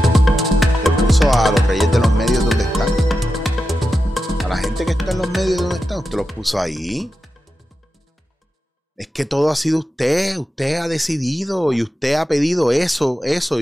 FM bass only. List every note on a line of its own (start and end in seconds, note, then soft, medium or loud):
0.04 0.12 E2 medium
0.27 0.36 E1 medium
0.51 0.69 E1 medium
0.86 0.95 E2 loud
0.98 1.16 E1 loud
1.22 1.47 E1 loud
1.45 1.54 D1 medium
1.80 1.90 E2 medium
1.93 2.01 E2 medium
2.28 2.37 D1 medium
2.40 2.49 E1 medium
2.51 2.70 E2 loud
2.75 2.84 E1 medium
2.88 2.96 E1 medium
3.11 3.36 E1 loud
3.35 3.43 D1 medium
3.69 3.79 E2 medium
3.82 3.90 E2 medium
4.05 4.14 E1 medium
4.29 4.47 E1 loud
4.53 4.61 D1 loud
4.64 4.78 E1 medium
4.76 4.85 B1 loud
5.00 5.25 E1 loud
5.23 5.32 D1 medium
5.58 5.68 E2 medium
5.71 5.79 E2 medium
6.06 6.15 D1 medium
6.18 6.27 E1 medium
6.29 6.48 E2 loud
6.53 6.62 E1 medium
6.65 6.74 E1 medium
6.89 7.14 E1 loud
7.13 7.21 D1 medium
7.47 7.57 E2 loud
7.60 7.68 E2 medium
7.94 8.04 E1 loud
8.18 8.28 E2 loud
8.42 8.51 E1 medium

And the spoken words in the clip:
usted puso a los reyes de los medios donde están. A la gente que está en los medios donde están, usted los puso ahí. Es que todo ha sido usted, usted ha decidido y usted ha pedido eso, eso,